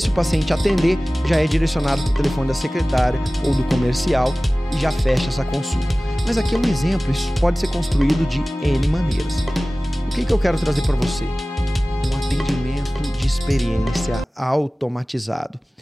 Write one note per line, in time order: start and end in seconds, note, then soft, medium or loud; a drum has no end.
0.00 0.59 G#1 medium
0.00 13.18 F3 medium
0.00 13.18 C4 medium
0.00 1.49 D#4 medium
0.05 kick loud
0.05 closed hi-hat medium
0.33 kick medium
0.33 tambourine medium
0.41 closed hi-hat medium
0.51 tambourine soft
0.57 0.98 F1 loud
0.57 tambourine soft
0.60 tambourine medium
0.63 tambourine medium
0.70 cross-stick medium
0.78 snare loud
0.78 closed hi-hat medium
0.97 1.08 F#1 medium
1.06 1.42 C2 medium
1.06 closed hi-hat soft
1.15 closed hi-hat medium
1.25 cross-stick soft
1.33 closed hi-hat soft
1.33 tambourine medium
1.47 closed hi-hat soft
1.51 2.05 F1 loud
1.51 4.43 D#4 medium
1.51 kick loud
1.51 closed hi-hat medium
1.79 tambourine soft
1.84 tambourine soft
1.88 closed hi-hat medium
1.88 tambourine soft
1.93 tambourine medium
1.98 tambourine medium
2.06 2.60 F1 loud
2.06 kick loud
2.06 tambourine medium
2.16 cross-stick medium
2.24 snare loud
2.24 closed hi-hat medium
2.61 closed hi-hat medium
2.79 3.52 G#1 medium
2.79 closed hi-hat soft
2.89 closed hi-hat soft
2.98 kick loud
2.98 closed hi-hat medium
3.26 kick medium
3.26 tambourine medium
3.34 closed hi-hat medium
3.44 tambourine medium
3.53 3.91 F1 loud
3.53 tambourine medium
3.71 cross-stick medium
3.71 snare loud
3.71 closed hi-hat medium
3.90 4.43 F#1 loud
3.99 closed hi-hat soft
4.08 closed hi-hat medium
4.26 closed hi-hat soft
4.26 tambourine medium
4.36 closed hi-hat soft
4.44 4.98 F1 loud
4.44 7.36 G#4 medium
4.44 kick loud
4.44 closed hi-hat medium
4.72 tambourine medium
4.81 closed hi-hat medium
4.90 tambourine medium
4.99 5.53 F1 loud
4.99 kick loud
4.99 tambourine medium
5.09 cross-stick medium
5.17 snare loud
5.17 closed hi-hat medium
5.54 closed hi-hat medium
5.72 6.44 G#1 medium
5.72 closed hi-hat soft
5.82 closed hi-hat soft
5.90 kick loud
5.90 closed hi-hat medium
6.19 kick medium
6.19 tambourine medium
6.27 closed hi-hat medium
6.37 tambourine medium
6.45 6.83 F1 loud
6.45 tambourine medium
6.55 cross-stick soft
6.64 snare loud
6.64 closed hi-hat medium
6.82 7.36 F#1 loud
6.92 closed hi-hat soft
7.00 closed hi-hat medium
7.18 closed hi-hat soft
7.18 tambourine medium
7.28 closed hi-hat soft
7.36 7.91 F1 loud
7.36 10.29 D#4 medium
7.36 kick loud
7.36 closed hi-hat medium
7.64 tambourine medium
7.73 closed hi-hat medium
7.83 tambourine medium
7.92 8.46 F1 loud
7.92 kick loud
7.92 tambourine medium
8.01 cross-stick soft
8.10 snare loud
8.10 closed hi-hat medium
8.46 closed hi-hat medium
8.65 9.37 G#1 medium
8.65 closed hi-hat soft
8.75 closed hi-hat soft
8.83 kick loud
8.83 closed hi-hat medium
9.11 kick medium
9.11 tambourine medium
9.20 closed hi-hat medium
9.30 tambourine medium
9.38 9.76 F1 loud
9.38 tambourine medium
9.48 cross-stick medium
9.56 snare loud
9.56 closed hi-hat medium
9.75 10.29 F#1 loud
9.84 closed hi-hat soft
9.93 closed hi-hat medium
10.11 closed hi-hat soft
10.11 tambourine medium
10.21 closed hi-hat soft
10.29 10.83 F1 loud
10.29 13.21 G#4 medium
10.29 kick loud
10.29 closed hi-hat medium
10.57 tambourine medium
10.66 closed hi-hat medium
10.75 tambourine medium
10.84 11.38 F1 loud
10.84 kick loud
10.84 tambourine medium
11.02 snare loud
11.02 closed hi-hat medium
11.39 closed hi-hat medium
11.57 12.30 G#1 medium
11.57 closed hi-hat soft
11.67 closed hi-hat soft
11.75 kick loud
11.75 closed hi-hat medium
12.04 kick medium
12.04 tambourine medium
12.12 closed hi-hat medium
12.22 tambourine medium
12.30 12.69 F1 loud
12.30 tambourine medium
12.40 cross-stick medium
12.49 snare loud
12.49 closed hi-hat medium
12.67 13.21 F#1 loud
12.77 closed hi-hat soft
12.85 closed hi-hat medium
12.96 cross-stick soft
13.04 closed hi-hat soft
13.04 tambourine medium
13.14 closed hi-hat soft
13.22 13.76 F1 loud
13.22 14.24 F3 medium
13.22 14.24 C4 medium
13.22 14.24 F4 medium
13.22 14.24 C5 medium
13.22 kick loud
13.22 closed hi-hat medium
13.41 tambourine medium
13.50 kick loud
13.50 tambourine medium
13.59 closed hi-hat medium
13.59 tambourine soft
13.77 14.24 F1 loud
13.87 cross-stick medium
13.95 snare loud
13.95 closed hi-hat medium
14.14 tambourine soft